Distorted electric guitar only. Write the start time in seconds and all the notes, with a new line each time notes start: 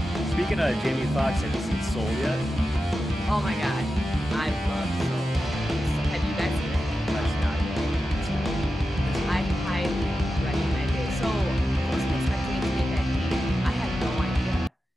Already playing: F3 C4
0.00 F4
0.14 D3 A3
0.31 G3 D4 G4
0.49 D3 A3
0.67 G#3 D#4 G#4
0.84 C4 G4 C5
1.01 D3 A3
1.19 G3 D4 G4
1.36 D3 A3 D4
1.54 muted distorted electric guitar stroke
1.70 G3 D4 G4
1.88 D3 A3
2.05 D3 A3 D4
2.23 C4 G4 C5
2.41 D3 A3
2.57 D3 A3 D4
2.74 F3 C4 F4
2.93 D3 A3
3.10 G3 D4 G4
3.28 D3 A3
3.45 G#3 D#4 G#4
3.62 C4 G4 C5
3.79 D3 A3
3.96 G3 D4 G4
4.13 D3 A3 D4
4.31 muted distorted electric guitar stroke
4.48 G3 D4 G4
4.66 G3 D4 G4
4.83 F3 C4 F4
5.01 C4 G4 C5
5.35 D3 A3 D4
5.53 D3 A3 D4
5.70 D3 A3 D4
5.87 D3 A3 D4
6.04 D3 A3 D4
6.21 D3 A3 D4
6.39 D3 A3 D4
6.56 D3 A3 D4
6.74 D3 A3 D4
6.91 D3 A3 D4
7.08 D3 A3 D4
7.25 D3 A3 D4
7.42 D3 A3 D4
7.59 D3 A3 D4
7.76 D3 A3 D4
7.93 D3 A3 D4
8.10 G2 D3 G3
8.28 G2 D3 G3
8.44 G2 D3 G3
8.63 G2 D3 G3
8.79 G2 D3 G3
8.96 G2 D3 G3
9.15 G2 D3 G3
9.32 G2 D3 G3
9.50 G2 D3 G3
9.66 G2 D3 G3
9.84 G2 D3 G3
10.01 G2 D3 G3
10.20 G2 D3 G3
10.38 G2 D3 G3
10.54 G2 D3 G3
10.72 C3 G3 C4
10.89 C3 G3 C4
11.07 C3 G3 C4
11.24 C3 G3 C4
11.41 C3 G3 C4
11.59 C3 G3 C4
11.76 C3 G3 C4
11.94 C3 G3 C4
12.11 C3 G3 C4
12.28 C3 G3 C4
12.46 C3 G3 C4
12.63 C3 G3 C4
12.80 C3 G3 C4
12.97 C3 G3 C4
13.15 C3 G3 C4
13.31 C3 G3 C4
13.49 B2 F#3 B3
13.66 B2 F#3 B3
13.84 B2 F#3 B3
14.02 B2 F#3 B3
14.18 B2 F#3 B3
14.35 B2 F#3 B3
14.53 B2 F#3 B3